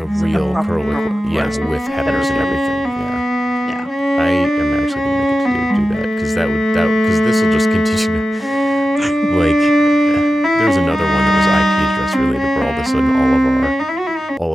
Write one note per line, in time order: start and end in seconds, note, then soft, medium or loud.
0.08 0.33 G#3 medium
0.33 0.59 F#3 medium
0.57 0.84 G#3 medium
0.83 1.09 A3 medium
1.08 1.36 G#3 medium
1.35 1.62 A3 medium
1.62 1.88 B3 medium
1.86 2.86 C#4 medium
2.85 3.89 B3 medium
3.90 4.41 C#4 medium
4.44 4.95 D4 medium
4.94 5.44 C#4 medium
5.45 5.70 B3 medium
5.70 5.94 G#3 medium
5.94 8.43 A3 medium
8.44 8.92 C#4 medium
8.95 10.43 D4 medium
10.44 10.68 E4 medium
10.67 10.91 C#4 medium
10.91 12.08 G3 medium
10.91 12.13 D#4 medium
12.13 12.37 C4 medium
12.36 12.61 C#4 medium
12.62 12.86 A#3 medium
12.86 13.62 C4 medium
13.63 13.78 C#4 medium
13.80 13.90 D#4 medium
13.89 13.98 E4 medium
13.99 14.07 F#4 medium
14.07 14.16 E4 medium
14.17 14.28 D#4 medium
14.29 14.37 C#4 medium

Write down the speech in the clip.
a real proper curl, curl requ- yeah, with headers, headers and everything. Yeah. Yeah. I am actually going to make it to do do that cuz that would that cuz this will just continue to like there was another one that was IP address related where all of a sudden all of our all